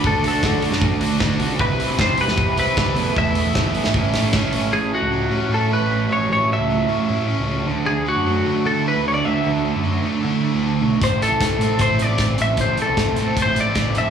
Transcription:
Already playing: A3 D5 F#5 D6
0.03 D2 D3 A3 D4 F#4 A4, kick
0.23 A3 D4 F#4, open hi-hat
0.28 A4
0.33 D2
0.43 D3 A3 D4 F#4, kick, snare
0.53 D3
0.62 A3 D4 F#4, open hi-hat
0.70 F#2, snare
0.82 kick
1.01 D2 A3 D4 F#4, open hi-hat
1.20 D2 D3 A3 D4 F#4, kick, snare
1.40 C#2 A3 D4 F#4, open hi-hat
1.59 C2 C3 E3 G3 C4 E4 G4 B4 E5 B5, kick
1.80 G3 C4 E4, open hi-hat
1.89 C2
1.98 C3 E3 G3 C4 E4 C5, kick, snare
2.10 C3
2.18 G3 C4 E4 B4, open hi-hat
2.28 E2, snare
2.38 kick
2.57 C2 G3 C4 E4 B4, open hi-hat
2.76 C2 C3 E3 G3 C4 E4, kick, snare
2.96 E2 B2 E3 A3 B3 E4 A4 B4, open hi-hat
3.16 E2 B2 E3 A3 B3 E5, kick
3.20 E4
3.35 A3 B3 E4, open hi-hat
3.46 E2
3.55 E3 A3 B3 E4, kick, snare
3.67 E3
3.75 E3 A3 B3 E4, open hi-hat
3.84 G#2, snare
3.94 A1 A2 E3 A3 C#5, kick
3.98 C#4 E4
4.14 A1 E4, snare, open hi-hat
4.18 A3 C#4
4.33 A1 A2 E3 A3 C#4 E4, kick, snare
4.53 A1 A3 C#4 E4, open hi-hat
4.72 A1 A2 E3 A3 C#4 E4 G#4
4.93 A2 F#4
5.02 C#2
5.12 F#3
5.30 A2 C#4
5.49 A2 E4
5.54 A4
5.71 C#4 B4
5.79 A1
5.90 A2
6.09 A1 F#3 C#5
6.29 A1 A2 E3 A3 C#4 E4
6.33 C#5
6.52 A2 E5
6.58 C#2
6.70 F#3
6.88 A2 C#4
7.08 A2 E4
7.28 C#4
7.38 C#2
7.47 A2
7.66 D2 D3 A3 D4 F#4
7.86 D2 D3 G#4
8.05 D3 F#4
8.16 F#2
8.26 F#3
8.45 D3 A3
8.65 D3 E4 A4
8.84 A3 B4
8.96 D2
9.03 D3
9.08 C#5
9.14 D5
9.23 D2 D3 F#3 A3 D4 F#4 E5
9.44 D2 D3
9.65 D3
9.76 F#2
9.84 F#3
10.03 D3 A3
10.23 D3 E4
10.44 A3
10.54 D2
10.63 D3
10.82 B1 F#3
11.00 A1 A2 E3 A3 C4 E4 A4 C5 E5 C6, kick, closed hi-hat
11.22 E3 A4, closed hi-hat
11.30 C2
11.41 A3, kick, snare, closed hi-hat
11.58 A2 C4, closed hi-hat
11.79 A2 E4 C5, kick, closed hi-hat
11.99 C4 D5, closed hi-hat
12.09 A1
12.18 E3, kick, snare, closed hi-hat
12.38 A1 A3 E5, closed hi-hat
12.57 A1 A2 E3 A3 C4 E4 C5, kick, closed hi-hat
12.77 E3, closed hi-hat
12.82 A4
12.88 C2
12.97 A3, kick, snare, closed hi-hat
13.16 A2 C4, closed hi-hat
13.37 A2 E4, kick, closed hi-hat
13.42 C5
13.56 C4, closed hi-hat
13.61 D5
13.67 A1
13.75 E3, kick, snare, closed hi-hat
13.95 F1 A3 E5, closed hi-hat

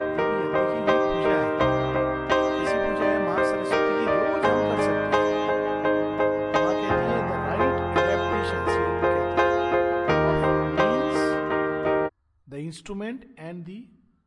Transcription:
Already playing: D#2 D#3 D#4 G4 A#4 C5
0.18 D#4 G4 A#4
0.53 D#4 G4 C5
0.87 D#4 G4 C5
1.24 D#4 G4 A#4
1.59 C2 C3 D#4 G4 C5
1.94 D#4 G4 C5
2.30 D#4 G4 C5
2.65 D#4 G4 D5
3.00 D#4 G4 D5
3.36 D#4 G4 C5
3.71 D#4 G4 A#4
4.07 D#4 G4 D5
4.43 G#1 G#2 D#4 G#4 C5
4.77 D#4 G#4 D5
5.12 D#4 G#4 C5
5.48 D#4 G#4 C5
5.84 D#4 G#4 C5
6.18 D#4 G#4 C5
6.54 D#4 G#4 C5
6.89 F1 F2 F4 G#4 C5
7.59 F4 G#4 C5
7.96 F4 G#4 C5
8.31 F4 G#4 A#4
8.66 F4 G#4 A#4
9.02 F4 G#4 C5
9.37 F4 G#4 C5
9.72 F4 G#4 C5
10.08 D#2 D#3 D#4 G4 A#4
10.42 D#4 G4 C5
10.77 D#4 G4 C5
11.14 D#4 G4 A#4
11.50 D#4 G4 A#4
11.85 D#4 G4 A#4

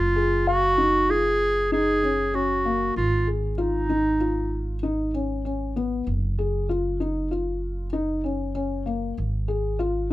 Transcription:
Already playing: F#1 F4
0.16 G#4
0.47 F#4 F5
0.78 D#4
1.09 F4 G#4
1.72 D#4 G#4
2.03 C#4
2.33 C#4 F#4
2.65 A#3
2.96 G#1 F4
3.27 G#4
3.58 D#4 F4
3.89 D#4
4.20 F4
4.83 D#4
5.14 C#4
5.45 C#4
5.76 B3
6.07 F#1
6.39 G#4
6.69 F4
7.00 D#4
7.31 F4
7.93 D#4
8.24 C#4
8.55 C#4
8.86 A#3
9.18 G#1
9.48 G#4
9.79 F4

